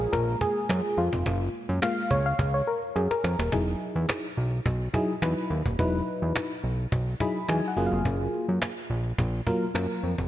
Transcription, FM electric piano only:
0.00 1.78 G#3 medium
0.00 1.79 A#3 medium
0.00 0.97 F4 medium
0.00 0.14 G#4 medium
0.13 0.39 A#4 loud
0.41 1.00 G#4 medium
0.98 1.50 F4 medium
1.82 2.21 G#3 medium
1.82 2.21 A#3 medium
1.82 2.21 F4 medium
1.82 2.12 F5 loud
2.11 2.26 C#5 loud
2.26 2.55 F5 loud
2.54 2.68 C#5 medium
2.67 2.80 A#4 medium
2.96 3.11 G#4 medium
3.11 3.50 A#4 medium
3.52 4.25 F#3 medium
3.52 4.25 D#4 medium
3.52 4.26 E4 medium
3.52 4.26 G#4 medium
4.94 5.12 F#3 medium
4.94 5.13 D#4 medium
4.94 5.13 E4 medium
4.94 5.13 G#4 loud
5.22 5.59 F#3 medium
5.22 5.59 D#4 medium
5.22 5.59 E4 medium
5.22 5.59 B4 medium
5.79 6.52 F#3 medium
5.79 6.52 D#4 medium
5.79 6.52 E4 medium
5.79 6.52 B4 loud
7.20 7.39 F#3 medium
7.20 7.39 D#4 medium
7.20 7.39 E4 medium
7.20 7.40 G#4 loud
7.20 7.47 B5 medium
7.48 7.75 F#3 medium
7.48 7.77 D#4 medium
7.48 7.77 E4 medium
7.48 7.76 G#4 medium
7.48 7.66 G#5 medium
7.68 7.85 F#5 medium
7.77 8.68 F#3 loud
7.77 8.68 A#3 medium
7.77 8.68 F4 medium
7.77 8.68 G#4 loud
7.86 8.04 F5 medium
9.47 9.65 F#3 medium
9.47 9.65 A#3 medium
9.47 9.66 F4 medium
9.47 9.66 A#4 loud
9.74 10.11 F#3 medium
9.74 10.12 A#3 medium
9.74 10.12 F4 medium
9.74 10.12 A#4 medium

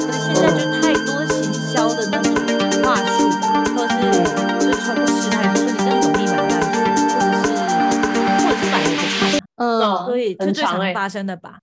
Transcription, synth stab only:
0.35 0.80 D#4 medium
0.35 0.80 A4 medium
0.35 0.80 C5 loud
0.83 0.93 D#4 medium
0.83 0.93 A4 medium
0.83 0.93 C5 medium
1.30 1.41 D#4 medium
1.30 1.41 A4 medium
1.30 1.41 C5 medium
1.77 1.88 D#4 loud
1.77 1.88 A4 medium
1.77 1.88 D#5 loud
2.24 2.69 D4 medium
2.24 2.69 G4 medium
2.24 2.69 A#4 loud
2.72 2.82 D4 medium
2.72 2.82 G4 medium
2.72 2.82 A4 medium
3.19 3.30 D4 medium
3.19 3.30 G4 medium
3.19 3.30 A#4 loud
3.66 3.77 D4 medium
3.66 3.77 G4 medium
3.66 3.77 A#4 medium
4.13 4.58 D4 medium
4.13 4.58 G4 medium
4.13 4.58 A#4 loud
4.61 4.71 D4 medium
4.61 4.71 G4 medium
4.61 4.71 A4 medium
5.08 5.19 D4 loud
5.08 5.19 G4 medium
5.08 5.19 A#4 loud
5.55 5.66 D4 medium
5.55 5.66 G4 medium
5.55 5.66 A#4 loud
6.02 6.47 D4 medium
6.02 6.47 G4 medium
6.02 6.47 A#4 loud
6.50 6.60 D4 medium
6.50 6.60 G4 medium
6.50 6.60 A4 medium
6.97 7.08 D4 medium
6.97 7.08 G4 medium
6.97 7.08 A#4 loud
7.44 7.55 D4 medium
7.44 7.55 G4 medium
7.44 7.55 A#4 loud
7.91 8.36 D4 medium
7.91 8.36 G4 medium
7.91 8.36 A#4 loud
8.38 8.49 D4 medium
8.38 8.49 G4 medium
8.38 8.49 A4 medium
8.86 8.97 D4 medium
8.86 8.97 G4 medium
8.86 8.97 A#4 medium
9.33 9.39 D4 loud
9.33 9.39 G4 medium
9.33 9.39 D5 loud

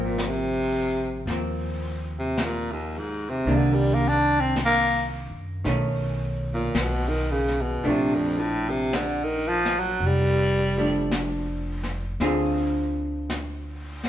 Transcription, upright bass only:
0.00 1.24 G#1 medium
1.26 3.42 D#2 medium
3.45 5.26 C2 medium
5.30 5.62 F#2 medium
5.64 6.70 B1 medium
6.74 7.79 B1 medium
7.84 9.97 A#1 medium
10.00 12.15 F1 medium
12.20 14.09 D2 medium

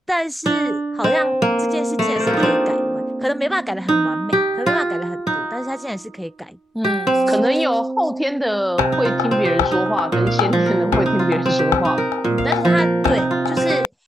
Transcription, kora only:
0.46 2.14 D4 medium
1.04 2.42 C4 medium
1.42 2.05 A#3 medium
1.99 2.29 A3 medium
2.16 2.43 D5 soft
2.20 3.50 A#4 soft
2.20 3.38 C5 soft
2.26 4.20 A#3 medium
2.26 3.58 A4 soft
2.31 3.85 F4 soft
2.31 3.72 G4 soft
2.37 3.94 D4 medium
2.37 3.88 D#4 soft
2.43 4.23 C4 medium
3.88 5.26 D#4 medium
4.33 5.74 G4 medium
4.66 6.18 F4 medium
5.27 6.89 D#4 medium
6.84 8.26 G4 medium
7.07 8.87 C4 medium
8.78 9.91 C3 medium
8.92 9.71 D#4 medium
9.05 10.56 F4 medium
9.31 11.11 C4 medium
9.45 10.86 G4 medium
9.72 11.05 D#4 medium
10.12 10.97 A#2 medium
10.27 11.27 F5 medium
10.53 10.97 F3 medium
10.66 11.93 A#4 medium
10.92 12.03 C3 medium
11.06 11.85 D#4 medium
11.19 12.71 F4 medium
11.46 13.26 C4 medium
11.59 13.00 G4 medium
11.85 13.17 D#4 medium
11.98 12.78 A#4 medium
12.24 13.10 A#2 medium
12.38 13.38 F5 medium
12.65 13.10 F3 medium
12.78 13.85 A#4 medium
13.04 13.85 C3 medium
13.18 13.85 D#4 medium
13.31 13.85 F4 medium
13.57 13.85 C4 medium
13.70 13.85 G4 medium

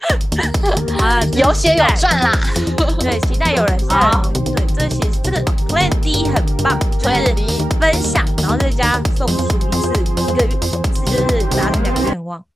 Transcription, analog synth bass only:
0.32 0.41 D#2 medium
0.43 0.52 D#2 medium
0.77 0.85 D#2 medium
0.88 0.97 D#2 medium
1.21 1.30 D#2 medium
1.33 1.41 D#2 medium
1.66 1.75 D#2 medium
1.77 1.86 D#2 medium
2.11 2.20 F2 medium
2.22 2.31 F2 medium
2.56 2.65 F2 medium
2.67 2.76 F2 medium
3.00 3.09 F2 medium
3.12 3.21 F2 medium
3.45 3.54 F2 medium
3.56 3.65 F2 medium
3.90 3.99 C2 medium
4.01 4.10 C2 medium
4.35 4.44 C2 medium
4.46 4.55 C2 medium
4.80 4.88 C2 medium
4.91 5.00 C2 medium
5.24 5.33 C2 medium
5.36 5.45 C2 medium
5.69 5.78 G1 medium
5.80 5.89 G1 medium
6.14 6.23 G1 medium
6.25 6.34 G1 medium
6.59 6.68 G1 medium
6.70 6.79 D2 medium
7.03 7.12 G1 medium
7.15 7.24 G1 medium
7.48 7.57 D#2 medium
7.59 7.68 D#2 medium
7.93 8.02 D#2 medium
8.04 8.13 D#2 medium
8.38 8.47 D#2 medium
8.49 8.58 D#2 medium
8.83 8.92 D#2 medium
8.94 9.03 D#2 medium
9.27 9.36 F2 medium
9.39 9.48 F2 medium
9.72 9.81 F2 loud
9.83 9.92 F2 medium
10.17 10.26 F2 medium
10.28 10.37 F2 medium
10.62 10.71 F2 medium
10.73 10.82 F2 medium
11.06 11.15 C2 medium
11.18 11.27 C2 medium
11.51 11.60 C2 medium
11.63 11.71 C2 medium
11.96 12.05 C2 medium
12.07 12.13 C2 medium

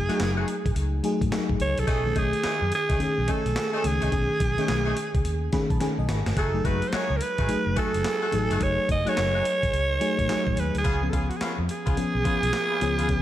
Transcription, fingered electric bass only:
0.20 0.43 F#1 medium
0.66 0.74 A1 medium
0.76 0.99 C#2 loud
1.21 1.30 A1 medium
1.50 1.58 A1 medium
1.60 1.75 C#2 medium
1.78 1.87 C2 medium
1.88 2.11 B1 loud
2.16 2.31 B1 medium
2.45 muted fingered electric bass stroke soft
2.62 2.70 F#2 medium
2.90 2.98 C#2 medium
3.18 3.27 B1 medium
3.46 3.55 B1 medium
3.84 3.99 C#2 medium
4.03 4.11 C2 loud
4.13 4.27 B1 loud
4.40 4.55 B1 medium
4.69 4.92 B1 medium
5.15 5.23 C#2 medium
5.25 5.48 D#2 medium
5.70 5.79 B1 medium
5.98 6.07 B1 medium
6.09 6.23 G#1 medium
6.26 6.35 G1 medium
6.37 6.60 F#1 loud
6.65 6.79 F#1 medium
6.93 muted fingered electric bass stroke soft
7.10 7.19 C#2 medium
7.39 7.47 A1 medium
7.66 7.75 F#1 medium
7.95 8.03 F#1 medium
8.33 8.48 A1 medium
8.51 8.60 G1 medium
8.89 9.04 F#1 medium
9.18 9.41 F#1 medium
9.63 9.72 A1 medium
9.73 9.97 C#2 loud
10.19 10.27 A1 medium
10.47 10.56 A1 medium
10.57 10.72 D#2 loud
10.75 10.83 D2 medium
10.85 11.09 C#2 loud
11.13 11.28 C#2 medium
11.41 muted fingered electric bass stroke soft
11.58 11.67 F2 medium
11.87 11.96 C#2 medium
12.15 12.24 B1 medium
12.43 12.52 B1 medium
12.82 12.96 C#2 medium
12.99 13.08 D2 medium
13.09 13.22 C#2 loud

